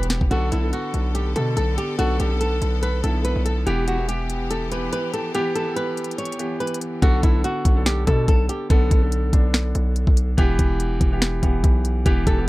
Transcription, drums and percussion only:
0.03 closed hi-hat
0.10 snare, closed hi-hat
0.21 kick
0.31 closed hi-hat
0.52 closed hi-hat
0.73 closed hi-hat
0.94 closed hi-hat
1.15 closed hi-hat
1.36 closed hi-hat
1.57 closed hi-hat
1.78 closed hi-hat
1.99 closed hi-hat
2.20 closed hi-hat
2.41 closed hi-hat
2.62 closed hi-hat
2.83 closed hi-hat
3.04 closed hi-hat
3.25 closed hi-hat
3.46 closed hi-hat
3.67 closed hi-hat
3.88 closed hi-hat
4.09 closed hi-hat
4.30 closed hi-hat
4.51 closed hi-hat
4.72 closed hi-hat
4.93 closed hi-hat
5.14 closed hi-hat
5.35 closed hi-hat
5.56 closed hi-hat
5.76 closed hi-hat
5.97 closed hi-hat
6.04 closed hi-hat
6.11 closed hi-hat
6.18 closed hi-hat
6.25 closed hi-hat
6.32 closed hi-hat
6.39 closed hi-hat
6.60 closed hi-hat
6.67 closed hi-hat
6.74 closed hi-hat
6.81 closed hi-hat
7.02 kick, closed hi-hat
7.23 kick, closed hi-hat
7.44 closed hi-hat
7.65 kick, closed hi-hat
7.86 finger snap, snare, closed hi-hat
8.07 kick, closed hi-hat
8.28 kick, closed hi-hat
8.49 closed hi-hat
8.70 kick, closed hi-hat
8.91 kick, closed hi-hat
9.12 closed hi-hat
9.33 kick, closed hi-hat
9.54 finger snap, snare, closed hi-hat
9.75 closed hi-hat
9.96 closed hi-hat
10.07 kick
10.17 closed hi-hat
10.38 kick, closed hi-hat
10.59 kick, closed hi-hat
10.80 closed hi-hat
11.01 kick, closed hi-hat
11.22 finger snap, snare, closed hi-hat
11.43 kick, closed hi-hat
11.64 kick, closed hi-hat
11.85 closed hi-hat
12.06 kick, closed hi-hat
12.27 kick, closed hi-hat

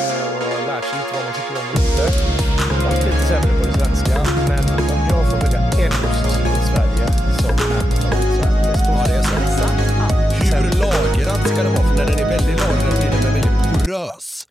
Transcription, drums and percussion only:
1.76 kick, closed hi-hat, crash
1.97 closed hi-hat
2.08 kick, closed hi-hat
2.13 closed hi-hat
2.18 closed hi-hat
2.39 kick, open hi-hat
2.60 clap, closed hi-hat
2.70 cross-stick
2.80 closed hi-hat
2.91 closed hi-hat
2.96 closed hi-hat
3.01 closed hi-hat
3.22 closed hi-hat
3.43 kick, closed hi-hat
3.64 closed hi-hat
3.74 kick, closed hi-hat
3.80 closed hi-hat
3.85 closed hi-hat
4.05 kick, open hi-hat
4.16 cross-stick
4.26 clap, closed hi-hat
4.47 kick, closed hi-hat
4.58 closed hi-hat
4.63 closed hi-hat
4.68 closed hi-hat
4.78 cross-stick
4.89 closed hi-hat
5.09 kick, closed hi-hat
5.30 closed hi-hat
5.41 kick, closed hi-hat
5.46 closed hi-hat
5.51 closed hi-hat
5.72 kick, open hi-hat
5.93 clap, closed hi-hat
6.03 cross-stick
6.14 closed hi-hat
6.24 closed hi-hat
6.29 closed hi-hat
6.34 closed hi-hat
6.55 closed hi-hat
6.76 kick, closed hi-hat
6.97 closed hi-hat
7.08 kick, closed hi-hat
7.13 closed hi-hat
7.18 closed hi-hat
7.39 kick, open hi-hat
7.49 cross-stick
7.59 clap, closed hi-hat
7.80 kick, closed hi-hat
7.91 closed hi-hat
7.96 closed hi-hat
8.01 closed hi-hat
8.12 cross-stick
8.22 closed hi-hat
8.43 kick, closed hi-hat
8.64 closed hi-hat
8.74 kick, closed hi-hat
8.79 closed hi-hat
8.85 closed hi-hat
9.05 kick, open hi-hat
9.26 clap, closed hi-hat
9.37 cross-stick
9.47 closed hi-hat
9.58 closed hi-hat
9.63 closed hi-hat
9.68 closed hi-hat
9.89 closed hi-hat
10.09 kick, closed hi-hat
10.30 closed hi-hat
10.41 kick, closed hi-hat
10.46 closed hi-hat
10.51 closed hi-hat
10.72 kick, open hi-hat
10.83 cross-stick
10.93 clap, closed hi-hat
11.14 kick, closed hi-hat
11.24 closed hi-hat
11.30 closed hi-hat
11.35 closed hi-hat
11.45 cross-stick
11.56 closed hi-hat
11.76 kick, closed hi-hat
11.97 closed hi-hat
12.08 kick, closed hi-hat
12.13 closed hi-hat
12.18 closed hi-hat
12.39 kick, open hi-hat
12.60 clap, closed hi-hat
12.70 cross-stick
12.80 closed hi-hat
12.91 closed hi-hat
12.96 closed hi-hat
13.01 closed hi-hat
13.22 closed hi-hat
13.43 kick, closed hi-hat
13.64 closed hi-hat
13.74 kick, closed hi-hat
13.80 closed hi-hat

